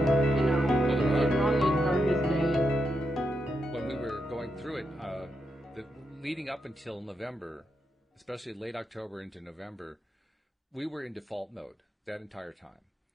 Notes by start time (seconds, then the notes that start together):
Already playing: C#2 D#5 E5 F#5
0.07 C#3 B4 C#5 E5
0.11 B4
0.23 E5
0.38 E4 F#5
0.43 B4
0.54 B4
0.69 B3 F#4 G#4 F#5
0.76 B4
0.85 B4
1.00 C#3 D#4 D#5
1.07 B4
1.15 F#5
1.30 B3 B4 C#5
1.38 B4
1.47 D#5
1.61 D#3 C#5 C#6
1.70 B4
1.77 F#5
1.93 F#3 G#4 D#5
2.03 B4
2.08 E5
2.24 E3 D#4 F#5
2.33 B4
2.39 E5
2.54 C#3 B4 C#5 E5
2.67 B4 E5
2.85 E4 F#5
2.98 B4
3.16 B3 F#4 G#4 F#5
3.31 B4
3.47 C#3 D#4 D#5
3.63 F#5
3.77 C#2 C#4 A#4 C#5 D#5
3.94 E5
4.08 A#4 D#5 D#6
4.24 A#5
4.39 F#3 A#4 E5
4.55 F#5
4.70 E3 D#4 A#4 A#5
4.86 F#5
5.01 C#3 C#5 D#5 E5
5.06 A#4
5.16 F#5
5.32 E4 A#5
5.38 A#4
5.47 C#5
5.63 C#4 A#4 F#5
5.69 A#4
5.78 C#5
5.94 C#3 D#4 E5
6.02 A#4
6.08 A#5
6.24 C#4 C#5 D#5
6.34 A#4
6.40 E5
6.55 D#5 D#6
6.66 A#4
6.71 A#5
6.87 F#3 A#4 E5
6.99 A#4 F#5
7.17 E3 D#4 A#5
7.31 A#4 F#5
7.48 C#3 C#5 D#5 E5
7.62 A#4 F#5
7.80 E4 A#5
7.95 A#4 C#5
8.11 C#4 A#4 F#5
8.26 A#4 C#5
8.41 C#3 D#4 E5
8.58 A#5